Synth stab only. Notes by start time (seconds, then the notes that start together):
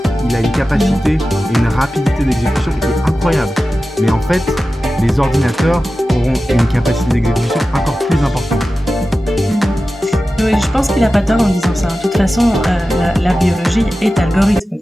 0.04 A#3 D4 F4 A4
0.44 A#3 D4 F4 G4
0.80 A#3 D4 F4 A4
1.19 A#3 D4 F4 A4
1.55 D4 D#4 G4 A4
2.06 D4 D#4 G4 A#4
2.45 D4 D#4 G4 A4
2.82 D4 D#4 G4 A#4
3.21 D4 D#4 G4 A#4
3.57 D4 D#4 G4 A4
4.08 C4 D#4 G4 A4
4.47 C4 D#4 G4 A4
4.83 C4 D#4 G4 A4
5.23 C4 D#4 G4 A4
5.59 C4 D#4 G4 A4
6.09 C4 D4 F4 A4
6.49 C4 D4 F4 G4
6.85 C4 D4 F4 A4
7.24 C4 D4 F4 A4
7.50 C4 D4 F4 A4
7.75 C4 D4 F4 G4
8.11 A#3 D4 F4 A4
8.51 A#3 D4 F4 G4
8.87 A#3 D4 F4 A4
9.26 A#3 D4 F4 A4
9.62 D4 D#4 G4 A4
10.13 D4 D#4 G4 A#4
10.52 D4 D#4 G4 A4
10.88 D4 D#4 G4 A#4
11.28 D4 D#4 G4 A#4
11.64 D4 D#4 G4 A4
12.14 C4 D#4 G4 A4
12.54 C4 D#4 G4 A4
12.90 C4 D#4 G4 A4
13.29 C4 D#4 G4 A4
13.66 C4 D#4 G4 A4
14.16 C4 D4 F4 A4
14.55 C4 D4 F4 G4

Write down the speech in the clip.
il a une capacité mhm. et une rapidité d'exécution qui est incroyable. Mais en fait, les ordinateurs auront une capacité d'exécution encore plus importante. Hmm. Oui, je pense qu'il a pas tort en disant ça. De toute façon, euh, la, biologie est algorithme.